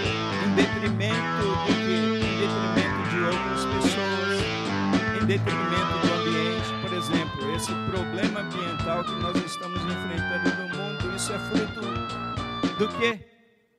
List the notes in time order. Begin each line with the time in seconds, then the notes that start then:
0.02 A1 A2, kick, closed hi-hat
0.30 G1 G2, closed hi-hat
0.58 A2 A3, snare, closed hi-hat
0.72 kick
0.85 A1 A2, kick, closed hi-hat
1.11 E2 E3, closed hi-hat
1.41 kick, closed hi-hat
1.54 kick
1.66 A2 A3, snare, closed hi-hat
1.96 closed hi-hat
2.21 A1 A2, kick, closed hi-hat
2.49 closed hi-hat
2.76 G1 G2, snare, closed hi-hat
2.90 kick
3.04 A1 A2, closed hi-hat
3.31 C2 C3, closed hi-hat
3.58 closed hi-hat
3.72 kick
3.84 G2 G3, snare, closed hi-hat
4.12 closed hi-hat
4.39 A1 A2, kick, closed hi-hat
4.65 G1 G2, closed hi-hat
4.93 A2 A3, snare, closed hi-hat
5.08 kick
5.20 A1 A2, kick, closed hi-hat
5.35 snare
5.47 E2 E3, closed hi-hat
5.76 E5, kick, closed hi-hat
5.90 kick
6.03 A2 A3, snare, closed hi-hat
6.21 D5
6.30 D5, closed hi-hat
6.59 A2, kick, crash
6.87 closed hi-hat
7.12 C5, snare, closed hi-hat
7.27 kick
7.40 A2, closed hi-hat
7.53 B4, kick
7.67 A2 E5, closed hi-hat
7.94 A2 F#5, kick, closed hi-hat
8.23 snare, closed hi-hat
8.37 E2
8.51 E5, closed hi-hat
8.64 A1, snare
8.79 D2, kick, closed hi-hat
9.06 D2 D5, closed hi-hat
9.21 kick
9.35 D5, snare, closed hi-hat
9.63 closed hi-hat
9.76 C2, kick, snare
9.88 F#2 F#5, closed hi-hat
10.17 G5, kick, closed hi-hat
10.45 snare, closed hi-hat
10.72 D3 F5, closed hi-hat
11.00 A#1, kick, closed hi-hat
11.27 F5, closed hi-hat
11.54 snare, closed hi-hat
11.68 kick
11.81 A#2 E5, closed hi-hat
11.96 kick
12.09 A#1, closed hi-hat
12.36 A#1 D5, kick, snare, closed hi-hat
12.63 snare, closed hi-hat
12.76 F2
12.90 C#5, closed hi-hat
13.04 A#2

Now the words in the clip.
em detrimento do que? Em detrimento de outras pessoas, em detrimento do ambiente. Por exemplo, esse problema ambiental que nós estamos enfrentando no mundo, isso é fruto do quê?